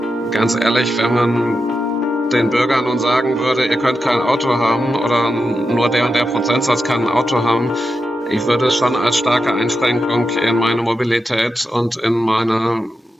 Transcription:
0.00 0.02 A#3 loud
0.00 0.23 A#3 medium
0.00 0.02 D4 loud
0.00 0.23 D4 medium
0.00 0.03 F4 loud
0.00 0.23 F4 medium
0.00 0.03 G#4 loud
0.00 0.24 G#4 medium
0.00 0.03 A#4 loud
0.00 0.24 A#4 medium
0.35 0.56 A#3 medium
0.35 0.56 D4 medium
0.35 0.57 F4 medium
0.35 0.57 G#4 medium
0.35 0.57 A#4 loud
0.69 0.90 A#3 medium
0.69 0.90 D4 medium
0.69 0.90 F4 medium
0.69 0.90 G#4 medium
0.69 0.90 A#4 medium
1.02 1.23 A#3 loud
1.02 1.23 D4 loud
1.02 1.23 F4 loud
1.02 1.24 G#4 loud
1.02 1.24 A#4 loud
1.35 1.56 A#3 loud
1.35 1.57 D4 loud
1.35 1.57 F4 medium
1.35 1.57 G#4 medium
1.35 1.57 A#4 loud
1.69 1.90 A#3 medium
1.69 1.90 D4 medium
1.69 1.90 F4 medium
1.69 1.90 G#4 medium
1.69 1.90 A#4 loud
2.02 2.23 D4 loud
2.02 2.23 D#4 loud
2.02 2.23 G4 loud
2.02 2.24 A#4 loud
2.36 2.56 D4 loud
2.36 2.57 D#4 medium
2.36 2.57 G4 medium
2.36 2.57 C5 loud
2.69 2.90 D4 medium
2.69 2.90 D#4 medium
2.69 2.90 G4 medium
2.69 2.90 A#4 medium
3.02 3.23 D4 medium
3.02 3.23 D#4 medium
3.02 3.24 G4 medium
3.02 3.24 A#4 medium
3.36 3.57 D4 medium
3.36 3.57 D#4 medium
3.36 3.57 G4 medium
3.36 3.57 A#4 medium
3.69 3.90 D4 medium
3.69 3.90 D#4 medium
3.69 3.90 G4 medium
3.69 3.90 A#4 medium
4.02 4.23 D4 loud
4.02 4.23 D#4 medium
4.02 4.24 G4 medium
4.02 4.24 A#4 loud
4.36 4.56 D4 medium
4.36 4.57 D#4 medium
4.36 4.57 G4 medium
4.36 4.57 A#4 medium
4.69 4.90 D4 loud
4.69 4.90 D#4 loud
4.69 4.90 G4 loud
4.69 4.90 C5 loud
5.02 5.23 D4 loud
5.02 5.23 D#4 loud
5.02 5.23 G4 loud
5.02 5.24 A#4 loud
5.35 5.56 D4 medium
5.35 5.57 D#4 medium
5.35 5.57 G4 medium
5.35 5.57 C5 medium
5.69 5.90 D4 medium
5.69 5.90 D#4 medium
5.69 5.90 G4 medium
5.69 5.90 C5 loud
5.69 5.85 F5 medium
5.86 6.01 G5 medium
6.02 6.23 D4 medium
6.02 6.23 D#4 medium
6.02 6.24 G4 medium
6.02 6.24 A#4 medium
6.02 6.34 F5 medium
6.35 6.56 D4 medium
6.35 6.57 D#4 medium
6.35 6.57 G4 medium
6.35 6.57 A#4 medium
6.35 6.51 G5 medium
6.52 6.68 A#5 medium
6.69 6.90 D4 loud
6.69 6.90 D#4 medium
6.69 6.90 G4 loud
6.69 6.90 A#4 loud
6.69 7.32 C6 medium
7.02 7.23 D4 medium
7.02 7.23 D#4 medium
7.02 7.23 G4 medium
7.02 7.24 A#4 medium
7.35 7.56 D4 loud
7.35 7.57 F4 loud
7.35 7.57 G#4 loud
7.35 7.57 A#4 loud
7.69 7.90 D4 loud
7.69 7.90 F4 loud
7.69 7.90 G#4 medium
7.69 7.90 A#4 loud
8.02 8.23 D4 medium
8.02 8.23 F4 medium
8.02 8.24 G#4 medium
8.02 8.24 A#4 medium
8.35 8.56 D4 medium
8.35 8.56 F4 medium
8.35 8.57 G#4 medium
8.35 8.57 C5 medium
8.69 8.90 D4 medium
8.69 8.90 F4 medium
8.69 8.90 G#4 medium
8.69 8.90 A#4 medium
9.02 9.23 D4 medium
9.02 9.23 F4 medium
9.02 9.23 G#4 medium
9.02 9.24 A#4 medium
9.35 9.56 D4 loud
9.35 9.57 F4 medium
9.35 9.57 G#4 medium
9.35 9.57 A#4 loud
9.69 9.90 D4 medium
9.69 9.90 F4 medium
9.69 9.90 G#4 medium
9.69 9.90 A#4 medium
10.02 10.23 D4 loud
10.02 10.23 F4 loud
10.02 10.23 G#4 loud
10.02 10.24 A#4 loud
10.36 10.57 D4 loud
10.36 10.57 F4 loud
10.36 10.57 G#4 medium
10.36 10.57 A#4 loud
10.69 10.77 D4 medium
10.69 10.77 F4 medium
10.69 10.77 G#4 medium
10.69 10.77 A#4 medium

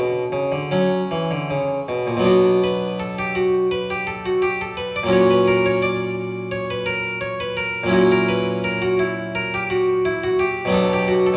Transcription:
0.00 0.22 B2 soft
0.00 0.68 D4 soft
0.00 1.14 F#4 medium
0.32 0.51 C#3 soft
0.52 0.71 D3 soft
0.71 1.00 F#3 medium
0.71 2.22 C#4 soft
1.11 1.29 E3 soft
1.31 1.49 D3 soft
1.50 1.78 C#3 soft
1.88 2.07 B2 soft
2.07 2.25 A#2 soft
2.17 5.04 B2 medium
2.17 5.04 F#3 soft
2.21 5.06 B3 soft
2.21 5.07 D4 soft
2.26 2.58 F#4 medium
2.64 3.00 B4 medium
3.00 3.18 A4 medium
3.19 3.36 G4 medium
3.35 3.66 F#4 medium
3.71 3.89 B4 medium
3.90 4.08 G4 medium
4.07 4.25 A4 medium
4.26 4.43 F#4 medium
4.42 4.60 G4 medium
4.61 4.78 A4 medium
4.77 4.95 B4 medium
4.96 5.13 D5 medium
5.03 7.82 A#2 medium
5.03 7.85 F#3 soft
5.08 7.87 C#4 soft
5.08 7.88 F#4 soft
5.13 5.30 C#5 medium
5.31 5.48 B4 medium
5.48 5.65 A#4 medium
5.66 5.83 C#5 medium
5.82 6.52 D5 medium
6.51 6.69 C#5 medium
6.70 6.88 B4 medium
6.86 7.17 A#4 medium
7.21 7.39 C#5 medium
7.40 7.58 B4 medium
7.57 7.87 A#4 medium
7.84 10.66 A#2 medium
7.84 10.66 F#3 soft
7.88 10.68 C#4 soft
7.88 8.98 E4 soft
7.93 8.11 F#4 medium
8.12 8.29 A#4 medium
8.29 8.64 B4 medium
8.64 8.82 A#4 medium
8.82 9.00 F#4 medium
8.99 9.35 E4 medium
9.35 9.53 A#4 medium
9.54 9.71 G4 medium
9.70 10.05 F#4 medium
10.05 10.23 E4 medium
10.24 10.40 F#4 medium
10.39 10.74 G4 medium
10.65 11.33 B2 medium
10.65 11.35 F#3 soft
10.69 11.37 B3 soft
10.69 11.37 D4 soft
10.74 10.91 A4 loud
10.93 11.10 G4 medium
11.08 11.25 F#4 medium
11.27 11.37 A4 medium

